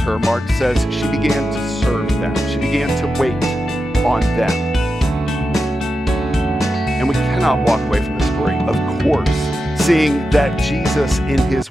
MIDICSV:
0, 0, Header, 1, 5, 480
1, 0, Start_track
1, 0, Tempo, 530973
1, 689, Time_signature, 4, 2, 24, 8
1, 10508, End_track
2, 0, Start_track
2, 0, Title_t, "Steel-string acoustic guitar"
2, 0, Program_c, 0, 25
2, 676, Note_on_c, 0, 57, 83
2, 681, Note_on_c, 0, 61, 86
2, 688, Note_on_c, 0, 64, 89
2, 692, Note_on_c, 0, 68, 92
2, 1155, Note_off_c, 0, 61, 0
2, 1156, Note_off_c, 0, 57, 0
2, 1160, Note_on_c, 0, 57, 57
2, 1166, Note_on_c, 0, 61, 62
2, 1168, Note_off_c, 0, 68, 0
2, 1171, Note_off_c, 0, 64, 0
2, 1174, Note_on_c, 0, 64, 68
2, 1179, Note_on_c, 0, 68, 62
2, 1393, Note_off_c, 0, 68, 0
2, 1402, Note_off_c, 0, 64, 0
2, 1403, Note_on_c, 0, 68, 49
2, 1405, Note_off_c, 0, 57, 0
2, 1408, Note_off_c, 0, 61, 0
2, 1413, Note_on_c, 0, 64, 53
2, 1424, Note_on_c, 0, 61, 42
2, 1639, Note_off_c, 0, 61, 0
2, 1644, Note_off_c, 0, 64, 0
2, 1646, Note_on_c, 0, 57, 85
2, 1647, Note_off_c, 0, 68, 0
2, 1650, Note_on_c, 0, 61, 78
2, 1654, Note_on_c, 0, 64, 87
2, 1661, Note_on_c, 0, 68, 99
2, 2116, Note_off_c, 0, 61, 0
2, 2120, Note_off_c, 0, 57, 0
2, 2123, Note_on_c, 0, 57, 61
2, 2127, Note_on_c, 0, 61, 62
2, 2128, Note_off_c, 0, 68, 0
2, 2132, Note_off_c, 0, 64, 0
2, 2136, Note_on_c, 0, 64, 66
2, 2139, Note_on_c, 0, 68, 71
2, 2352, Note_off_c, 0, 68, 0
2, 2363, Note_on_c, 0, 68, 51
2, 2364, Note_off_c, 0, 64, 0
2, 2367, Note_off_c, 0, 57, 0
2, 2369, Note_off_c, 0, 61, 0
2, 2375, Note_on_c, 0, 64, 46
2, 2380, Note_on_c, 0, 61, 38
2, 2599, Note_on_c, 0, 52, 77
2, 2602, Note_off_c, 0, 61, 0
2, 2603, Note_off_c, 0, 64, 0
2, 2606, Note_on_c, 0, 59, 83
2, 2607, Note_off_c, 0, 68, 0
2, 2607, Note_on_c, 0, 62, 80
2, 2612, Note_on_c, 0, 69, 85
2, 3071, Note_off_c, 0, 52, 0
2, 3078, Note_off_c, 0, 59, 0
2, 3081, Note_on_c, 0, 52, 57
2, 3089, Note_on_c, 0, 59, 61
2, 3094, Note_off_c, 0, 62, 0
2, 3097, Note_on_c, 0, 62, 62
2, 3100, Note_off_c, 0, 69, 0
2, 3104, Note_on_c, 0, 69, 64
2, 3316, Note_off_c, 0, 69, 0
2, 3324, Note_off_c, 0, 62, 0
2, 3327, Note_off_c, 0, 52, 0
2, 3327, Note_on_c, 0, 69, 53
2, 3331, Note_off_c, 0, 59, 0
2, 3335, Note_on_c, 0, 62, 47
2, 3346, Note_on_c, 0, 59, 48
2, 3561, Note_off_c, 0, 59, 0
2, 3565, Note_on_c, 0, 52, 90
2, 3567, Note_off_c, 0, 62, 0
2, 3570, Note_off_c, 0, 69, 0
2, 3572, Note_on_c, 0, 59, 89
2, 3577, Note_on_c, 0, 62, 92
2, 3580, Note_on_c, 0, 69, 95
2, 4034, Note_off_c, 0, 52, 0
2, 4044, Note_off_c, 0, 59, 0
2, 4045, Note_on_c, 0, 52, 65
2, 4053, Note_off_c, 0, 62, 0
2, 4055, Note_on_c, 0, 59, 73
2, 4057, Note_on_c, 0, 62, 69
2, 4060, Note_off_c, 0, 69, 0
2, 4064, Note_on_c, 0, 69, 76
2, 4526, Note_on_c, 0, 50, 75
2, 4529, Note_off_c, 0, 52, 0
2, 4533, Note_off_c, 0, 59, 0
2, 4533, Note_off_c, 0, 62, 0
2, 4533, Note_on_c, 0, 54, 77
2, 4536, Note_on_c, 0, 61, 86
2, 4537, Note_off_c, 0, 69, 0
2, 4537, Note_on_c, 0, 57, 86
2, 4541, Note_on_c, 0, 66, 90
2, 5000, Note_off_c, 0, 54, 0
2, 5004, Note_on_c, 0, 54, 61
2, 5010, Note_off_c, 0, 57, 0
2, 5012, Note_off_c, 0, 61, 0
2, 5014, Note_on_c, 0, 57, 54
2, 5020, Note_off_c, 0, 66, 0
2, 5023, Note_on_c, 0, 61, 69
2, 5023, Note_on_c, 0, 66, 69
2, 5050, Note_off_c, 0, 50, 0
2, 5238, Note_off_c, 0, 66, 0
2, 5248, Note_off_c, 0, 54, 0
2, 5249, Note_off_c, 0, 61, 0
2, 5249, Note_on_c, 0, 66, 52
2, 5253, Note_off_c, 0, 57, 0
2, 5260, Note_on_c, 0, 61, 49
2, 5270, Note_on_c, 0, 57, 42
2, 5482, Note_off_c, 0, 57, 0
2, 5483, Note_on_c, 0, 50, 79
2, 5488, Note_off_c, 0, 61, 0
2, 5491, Note_off_c, 0, 66, 0
2, 5492, Note_on_c, 0, 54, 77
2, 5493, Note_on_c, 0, 57, 91
2, 5499, Note_on_c, 0, 61, 88
2, 5501, Note_on_c, 0, 66, 97
2, 5964, Note_off_c, 0, 54, 0
2, 5968, Note_on_c, 0, 54, 58
2, 5976, Note_off_c, 0, 57, 0
2, 5976, Note_off_c, 0, 61, 0
2, 5980, Note_on_c, 0, 57, 67
2, 5985, Note_on_c, 0, 61, 66
2, 5986, Note_off_c, 0, 66, 0
2, 5989, Note_on_c, 0, 66, 65
2, 6012, Note_off_c, 0, 50, 0
2, 6452, Note_on_c, 0, 47, 82
2, 6455, Note_off_c, 0, 57, 0
2, 6456, Note_off_c, 0, 54, 0
2, 6458, Note_off_c, 0, 61, 0
2, 6459, Note_on_c, 0, 57, 74
2, 6460, Note_on_c, 0, 54, 86
2, 6461, Note_on_c, 0, 62, 86
2, 6464, Note_off_c, 0, 66, 0
2, 6467, Note_on_c, 0, 66, 82
2, 6926, Note_off_c, 0, 54, 0
2, 6930, Note_on_c, 0, 54, 55
2, 6932, Note_off_c, 0, 47, 0
2, 6935, Note_off_c, 0, 57, 0
2, 6939, Note_on_c, 0, 57, 57
2, 6941, Note_off_c, 0, 62, 0
2, 6945, Note_on_c, 0, 62, 64
2, 6948, Note_off_c, 0, 66, 0
2, 6952, Note_on_c, 0, 66, 71
2, 7409, Note_off_c, 0, 57, 0
2, 7410, Note_off_c, 0, 54, 0
2, 7410, Note_on_c, 0, 47, 89
2, 7413, Note_on_c, 0, 57, 82
2, 7414, Note_off_c, 0, 62, 0
2, 7414, Note_on_c, 0, 54, 81
2, 7417, Note_on_c, 0, 62, 86
2, 7418, Note_off_c, 0, 66, 0
2, 7421, Note_on_c, 0, 66, 98
2, 7886, Note_off_c, 0, 54, 0
2, 7890, Note_off_c, 0, 47, 0
2, 7890, Note_on_c, 0, 54, 70
2, 7898, Note_off_c, 0, 57, 0
2, 7901, Note_on_c, 0, 57, 61
2, 7902, Note_off_c, 0, 62, 0
2, 7906, Note_off_c, 0, 66, 0
2, 7906, Note_on_c, 0, 62, 76
2, 7909, Note_on_c, 0, 66, 74
2, 8117, Note_off_c, 0, 66, 0
2, 8127, Note_off_c, 0, 62, 0
2, 8128, Note_on_c, 0, 66, 47
2, 8130, Note_off_c, 0, 54, 0
2, 8136, Note_off_c, 0, 57, 0
2, 8138, Note_on_c, 0, 62, 40
2, 8150, Note_on_c, 0, 57, 38
2, 8367, Note_off_c, 0, 57, 0
2, 8369, Note_off_c, 0, 66, 0
2, 8372, Note_on_c, 0, 50, 78
2, 8374, Note_off_c, 0, 62, 0
2, 8375, Note_on_c, 0, 54, 73
2, 8378, Note_on_c, 0, 57, 90
2, 8382, Note_on_c, 0, 61, 81
2, 8385, Note_on_c, 0, 66, 87
2, 8596, Note_off_c, 0, 66, 0
2, 8607, Note_on_c, 0, 66, 51
2, 8609, Note_off_c, 0, 61, 0
2, 8611, Note_off_c, 0, 50, 0
2, 8613, Note_off_c, 0, 54, 0
2, 8614, Note_off_c, 0, 57, 0
2, 8620, Note_on_c, 0, 61, 51
2, 8627, Note_on_c, 0, 57, 39
2, 8846, Note_off_c, 0, 57, 0
2, 8848, Note_off_c, 0, 66, 0
2, 8851, Note_off_c, 0, 61, 0
2, 8853, Note_on_c, 0, 50, 78
2, 8857, Note_on_c, 0, 54, 83
2, 8857, Note_on_c, 0, 57, 84
2, 8862, Note_on_c, 0, 61, 84
2, 8866, Note_on_c, 0, 66, 84
2, 9076, Note_off_c, 0, 66, 0
2, 9086, Note_off_c, 0, 61, 0
2, 9086, Note_on_c, 0, 66, 57
2, 9091, Note_off_c, 0, 50, 0
2, 9093, Note_off_c, 0, 54, 0
2, 9093, Note_off_c, 0, 57, 0
2, 9097, Note_on_c, 0, 61, 50
2, 9103, Note_on_c, 0, 57, 47
2, 9328, Note_off_c, 0, 66, 0
2, 9328, Note_on_c, 0, 54, 63
2, 9329, Note_off_c, 0, 57, 0
2, 9331, Note_off_c, 0, 61, 0
2, 9340, Note_on_c, 0, 57, 73
2, 9342, Note_on_c, 0, 61, 63
2, 9349, Note_on_c, 0, 66, 80
2, 9808, Note_off_c, 0, 54, 0
2, 9808, Note_on_c, 0, 50, 77
2, 9809, Note_off_c, 0, 57, 0
2, 9812, Note_on_c, 0, 54, 85
2, 9813, Note_on_c, 0, 57, 92
2, 9816, Note_off_c, 0, 61, 0
2, 9817, Note_off_c, 0, 66, 0
2, 9820, Note_on_c, 0, 61, 97
2, 9820, Note_on_c, 0, 66, 97
2, 10026, Note_off_c, 0, 66, 0
2, 10037, Note_on_c, 0, 66, 52
2, 10040, Note_off_c, 0, 61, 0
2, 10046, Note_off_c, 0, 57, 0
2, 10048, Note_off_c, 0, 50, 0
2, 10050, Note_off_c, 0, 54, 0
2, 10051, Note_on_c, 0, 61, 49
2, 10057, Note_on_c, 0, 57, 45
2, 10275, Note_off_c, 0, 57, 0
2, 10282, Note_off_c, 0, 61, 0
2, 10283, Note_off_c, 0, 66, 0
2, 10283, Note_on_c, 0, 50, 83
2, 10284, Note_on_c, 0, 54, 80
2, 10286, Note_on_c, 0, 57, 85
2, 10293, Note_on_c, 0, 61, 97
2, 10296, Note_on_c, 0, 66, 87
2, 10505, Note_off_c, 0, 66, 0
2, 10508, Note_off_c, 0, 50, 0
2, 10508, Note_off_c, 0, 54, 0
2, 10508, Note_off_c, 0, 57, 0
2, 10508, Note_off_c, 0, 61, 0
2, 10508, End_track
3, 0, Start_track
3, 0, Title_t, "Clean electric guitar"
3, 0, Program_c, 1, 27
3, 0, Note_on_c, 1, 47, 72
3, 0, Note_on_c, 1, 57, 53
3, 0, Note_on_c, 1, 62, 57
3, 0, Note_on_c, 1, 66, 57
3, 195, Note_off_c, 1, 62, 0
3, 205, Note_on_c, 1, 62, 57
3, 441, Note_off_c, 1, 66, 0
3, 444, Note_on_c, 1, 64, 61
3, 559, Note_off_c, 1, 64, 0
3, 559, Note_on_c, 1, 66, 53
3, 691, Note_off_c, 1, 47, 0
3, 733, Note_off_c, 1, 66, 0
3, 736, Note_off_c, 1, 62, 0
3, 921, Note_off_c, 1, 57, 0
3, 925, Note_on_c, 1, 56, 58
3, 1393, Note_off_c, 1, 56, 0
3, 1404, Note_on_c, 1, 56, 58
3, 1872, Note_off_c, 1, 56, 0
3, 1883, Note_on_c, 1, 56, 56
3, 2655, Note_off_c, 1, 56, 0
3, 2845, Note_on_c, 1, 62, 56
3, 3322, Note_off_c, 1, 62, 0
3, 3807, Note_on_c, 1, 62, 61
3, 4291, Note_on_c, 1, 71, 65
3, 4580, Note_off_c, 1, 71, 0
3, 4773, Note_on_c, 1, 57, 57
3, 5010, Note_off_c, 1, 62, 0
3, 5246, Note_off_c, 1, 57, 0
3, 5730, Note_on_c, 1, 57, 59
3, 5971, Note_on_c, 1, 59, 57
3, 6094, Note_off_c, 1, 59, 0
3, 6094, Note_on_c, 1, 61, 48
3, 6215, Note_on_c, 1, 66, 61
3, 6501, Note_off_c, 1, 61, 0
3, 6686, Note_off_c, 1, 57, 0
3, 6690, Note_on_c, 1, 57, 52
3, 7166, Note_off_c, 1, 57, 0
3, 7170, Note_on_c, 1, 57, 58
3, 7654, Note_off_c, 1, 57, 0
3, 7658, Note_on_c, 1, 57, 52
3, 8131, Note_off_c, 1, 66, 0
3, 8848, Note_off_c, 1, 57, 0
3, 9563, Note_on_c, 1, 61, 55
3, 10044, Note_on_c, 1, 54, 54
3, 10508, Note_off_c, 1, 54, 0
3, 10508, Note_off_c, 1, 61, 0
3, 10508, End_track
4, 0, Start_track
4, 0, Title_t, "Fingered electric bass"
4, 0, Program_c, 2, 33
4, 0, Note_on_c, 2, 40, 82
4, 172, Note_off_c, 2, 40, 0
4, 205, Note_on_c, 2, 42, 77
4, 411, Note_off_c, 2, 42, 0
4, 448, Note_on_c, 2, 32, 83
4, 653, Note_off_c, 2, 32, 0
4, 689, Note_on_c, 2, 33, 94
4, 996, Note_off_c, 2, 33, 0
4, 1051, Note_on_c, 2, 32, 83
4, 1621, Note_off_c, 2, 32, 0
4, 1650, Note_on_c, 2, 33, 91
4, 1854, Note_off_c, 2, 33, 0
4, 1891, Note_on_c, 2, 35, 76
4, 2095, Note_off_c, 2, 35, 0
4, 2130, Note_on_c, 2, 37, 79
4, 2335, Note_off_c, 2, 37, 0
4, 2366, Note_on_c, 2, 32, 90
4, 2573, Note_off_c, 2, 32, 0
4, 2608, Note_on_c, 2, 28, 97
4, 2916, Note_off_c, 2, 28, 0
4, 2966, Note_on_c, 2, 30, 75
4, 3539, Note_off_c, 2, 30, 0
4, 3570, Note_on_c, 2, 32, 91
4, 3775, Note_off_c, 2, 32, 0
4, 3811, Note_on_c, 2, 33, 71
4, 4016, Note_off_c, 2, 33, 0
4, 4046, Note_on_c, 2, 40, 99
4, 4253, Note_off_c, 2, 40, 0
4, 4289, Note_on_c, 2, 33, 96
4, 4495, Note_off_c, 2, 33, 0
4, 4532, Note_on_c, 2, 38, 97
4, 4838, Note_off_c, 2, 38, 0
4, 4889, Note_on_c, 2, 37, 81
4, 5461, Note_off_c, 2, 37, 0
4, 5486, Note_on_c, 2, 38, 95
4, 5693, Note_off_c, 2, 38, 0
4, 5730, Note_on_c, 2, 40, 84
4, 5935, Note_off_c, 2, 40, 0
4, 5963, Note_on_c, 2, 42, 91
4, 6171, Note_off_c, 2, 42, 0
4, 6201, Note_on_c, 2, 37, 92
4, 6410, Note_off_c, 2, 37, 0
4, 6445, Note_on_c, 2, 35, 103
4, 6754, Note_off_c, 2, 35, 0
4, 6806, Note_on_c, 2, 37, 80
4, 7378, Note_off_c, 2, 37, 0
4, 7408, Note_on_c, 2, 38, 85
4, 7613, Note_off_c, 2, 38, 0
4, 7648, Note_on_c, 2, 40, 85
4, 7853, Note_off_c, 2, 40, 0
4, 7890, Note_on_c, 2, 42, 81
4, 8094, Note_off_c, 2, 42, 0
4, 8133, Note_on_c, 2, 37, 82
4, 8336, Note_off_c, 2, 37, 0
4, 8371, Note_on_c, 2, 38, 97
4, 8575, Note_off_c, 2, 38, 0
4, 8729, Note_on_c, 2, 38, 89
4, 9299, Note_off_c, 2, 38, 0
4, 9328, Note_on_c, 2, 33, 94
4, 9532, Note_off_c, 2, 33, 0
4, 9569, Note_on_c, 2, 35, 78
4, 9773, Note_off_c, 2, 35, 0
4, 9807, Note_on_c, 2, 37, 92
4, 10012, Note_off_c, 2, 37, 0
4, 10047, Note_on_c, 2, 37, 93
4, 10251, Note_off_c, 2, 37, 0
4, 10285, Note_on_c, 2, 38, 93
4, 10491, Note_off_c, 2, 38, 0
4, 10508, End_track
5, 0, Start_track
5, 0, Title_t, "Drums"
5, 209, Note_on_c, 9, 42, 81
5, 210, Note_on_c, 9, 38, 96
5, 299, Note_off_c, 9, 42, 0
5, 301, Note_off_c, 9, 38, 0
5, 443, Note_on_c, 9, 46, 69
5, 448, Note_on_c, 9, 36, 87
5, 533, Note_off_c, 9, 46, 0
5, 538, Note_off_c, 9, 36, 0
5, 689, Note_on_c, 9, 36, 111
5, 690, Note_on_c, 9, 42, 94
5, 780, Note_off_c, 9, 36, 0
5, 780, Note_off_c, 9, 42, 0
5, 928, Note_on_c, 9, 42, 64
5, 1019, Note_off_c, 9, 42, 0
5, 1167, Note_on_c, 9, 42, 85
5, 1172, Note_on_c, 9, 38, 88
5, 1257, Note_off_c, 9, 42, 0
5, 1263, Note_off_c, 9, 38, 0
5, 1418, Note_on_c, 9, 42, 75
5, 1509, Note_off_c, 9, 42, 0
5, 1649, Note_on_c, 9, 36, 83
5, 1652, Note_on_c, 9, 42, 71
5, 1739, Note_off_c, 9, 36, 0
5, 1742, Note_off_c, 9, 42, 0
5, 1892, Note_on_c, 9, 36, 76
5, 1892, Note_on_c, 9, 42, 67
5, 1982, Note_off_c, 9, 36, 0
5, 1983, Note_off_c, 9, 42, 0
5, 2131, Note_on_c, 9, 42, 91
5, 2132, Note_on_c, 9, 38, 98
5, 2221, Note_off_c, 9, 42, 0
5, 2223, Note_off_c, 9, 38, 0
5, 2363, Note_on_c, 9, 46, 74
5, 2454, Note_off_c, 9, 46, 0
5, 2610, Note_on_c, 9, 42, 94
5, 2700, Note_off_c, 9, 42, 0
5, 2846, Note_on_c, 9, 42, 69
5, 2937, Note_off_c, 9, 42, 0
5, 3086, Note_on_c, 9, 42, 81
5, 3091, Note_on_c, 9, 38, 88
5, 3176, Note_off_c, 9, 42, 0
5, 3181, Note_off_c, 9, 38, 0
5, 3335, Note_on_c, 9, 42, 71
5, 3425, Note_off_c, 9, 42, 0
5, 3568, Note_on_c, 9, 36, 80
5, 3568, Note_on_c, 9, 42, 79
5, 3659, Note_off_c, 9, 36, 0
5, 3659, Note_off_c, 9, 42, 0
5, 3809, Note_on_c, 9, 38, 30
5, 3810, Note_on_c, 9, 42, 70
5, 3812, Note_on_c, 9, 36, 80
5, 3899, Note_off_c, 9, 38, 0
5, 3900, Note_off_c, 9, 42, 0
5, 3902, Note_off_c, 9, 36, 0
5, 4051, Note_on_c, 9, 42, 93
5, 4053, Note_on_c, 9, 38, 97
5, 4142, Note_off_c, 9, 42, 0
5, 4143, Note_off_c, 9, 38, 0
5, 4288, Note_on_c, 9, 46, 69
5, 4290, Note_on_c, 9, 36, 86
5, 4379, Note_off_c, 9, 46, 0
5, 4381, Note_off_c, 9, 36, 0
5, 4531, Note_on_c, 9, 36, 110
5, 4532, Note_on_c, 9, 42, 93
5, 4622, Note_off_c, 9, 36, 0
5, 4622, Note_off_c, 9, 42, 0
5, 4771, Note_on_c, 9, 42, 66
5, 4861, Note_off_c, 9, 42, 0
5, 5009, Note_on_c, 9, 42, 86
5, 5014, Note_on_c, 9, 38, 100
5, 5099, Note_off_c, 9, 42, 0
5, 5104, Note_off_c, 9, 38, 0
5, 5253, Note_on_c, 9, 42, 74
5, 5343, Note_off_c, 9, 42, 0
5, 5487, Note_on_c, 9, 36, 81
5, 5487, Note_on_c, 9, 42, 77
5, 5578, Note_off_c, 9, 36, 0
5, 5578, Note_off_c, 9, 42, 0
5, 5728, Note_on_c, 9, 42, 71
5, 5730, Note_on_c, 9, 36, 77
5, 5819, Note_off_c, 9, 42, 0
5, 5821, Note_off_c, 9, 36, 0
5, 5969, Note_on_c, 9, 42, 80
5, 5971, Note_on_c, 9, 38, 89
5, 6060, Note_off_c, 9, 42, 0
5, 6061, Note_off_c, 9, 38, 0
5, 6207, Note_on_c, 9, 46, 65
5, 6298, Note_off_c, 9, 46, 0
5, 6454, Note_on_c, 9, 42, 94
5, 6544, Note_off_c, 9, 42, 0
5, 6692, Note_on_c, 9, 42, 70
5, 6782, Note_off_c, 9, 42, 0
5, 6931, Note_on_c, 9, 42, 80
5, 6936, Note_on_c, 9, 38, 94
5, 7021, Note_off_c, 9, 42, 0
5, 7026, Note_off_c, 9, 38, 0
5, 7171, Note_on_c, 9, 36, 88
5, 7177, Note_on_c, 9, 42, 74
5, 7261, Note_off_c, 9, 36, 0
5, 7267, Note_off_c, 9, 42, 0
5, 7409, Note_on_c, 9, 36, 77
5, 7414, Note_on_c, 9, 38, 50
5, 7500, Note_off_c, 9, 36, 0
5, 7505, Note_off_c, 9, 38, 0
5, 7653, Note_on_c, 9, 48, 59
5, 7743, Note_off_c, 9, 48, 0
5, 7774, Note_on_c, 9, 48, 56
5, 7864, Note_off_c, 9, 48, 0
5, 7893, Note_on_c, 9, 47, 76
5, 7983, Note_off_c, 9, 47, 0
5, 8134, Note_on_c, 9, 43, 84
5, 8224, Note_off_c, 9, 43, 0
5, 8257, Note_on_c, 9, 43, 76
5, 8347, Note_off_c, 9, 43, 0
5, 8373, Note_on_c, 9, 36, 106
5, 8376, Note_on_c, 9, 49, 96
5, 8464, Note_off_c, 9, 36, 0
5, 8466, Note_off_c, 9, 49, 0
5, 8613, Note_on_c, 9, 42, 68
5, 8703, Note_off_c, 9, 42, 0
5, 8851, Note_on_c, 9, 42, 93
5, 8857, Note_on_c, 9, 38, 94
5, 8942, Note_off_c, 9, 42, 0
5, 8947, Note_off_c, 9, 38, 0
5, 9097, Note_on_c, 9, 42, 77
5, 9188, Note_off_c, 9, 42, 0
5, 9328, Note_on_c, 9, 36, 80
5, 9329, Note_on_c, 9, 42, 79
5, 9418, Note_off_c, 9, 36, 0
5, 9419, Note_off_c, 9, 42, 0
5, 9570, Note_on_c, 9, 36, 71
5, 9571, Note_on_c, 9, 42, 70
5, 9661, Note_off_c, 9, 36, 0
5, 9662, Note_off_c, 9, 42, 0
5, 9810, Note_on_c, 9, 42, 93
5, 9812, Note_on_c, 9, 38, 102
5, 9901, Note_off_c, 9, 42, 0
5, 9902, Note_off_c, 9, 38, 0
5, 10044, Note_on_c, 9, 42, 76
5, 10046, Note_on_c, 9, 36, 91
5, 10134, Note_off_c, 9, 42, 0
5, 10137, Note_off_c, 9, 36, 0
5, 10284, Note_on_c, 9, 42, 94
5, 10286, Note_on_c, 9, 36, 117
5, 10375, Note_off_c, 9, 42, 0
5, 10376, Note_off_c, 9, 36, 0
5, 10508, End_track
0, 0, End_of_file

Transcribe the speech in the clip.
her, Mark says she began to serve them, she began to wait on them. And we cannot walk away from this story, of course, seeing that Jesus in his